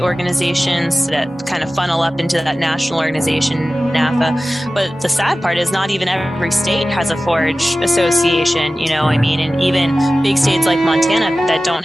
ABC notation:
X:1
M:6/8
L:1/16
Q:3/8=41
K:F#m
V:1 name="Cello"
C6 z6 | B,6 A,6 | G,4- G, C ^E6 | z2 C4 E4 F2 |]
V:2 name="Grand piano"
C,, C F, C B, C C,, C ^E, C B, C | [F,,,F,,]2 c2 a2 c'2 f'2 c'2 | [^E,,,^E,,]2 c2 b2 c'2 g'2 c'2 | [F,,,F,,]2 c2 [fa]2 D,,2 c2 [fa]2 |]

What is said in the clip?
organizations that kind of funnel up into that national organization, NAFA. But the sad part is not even every state has a forage association, you know, right. I mean, and even big states like Montana that don't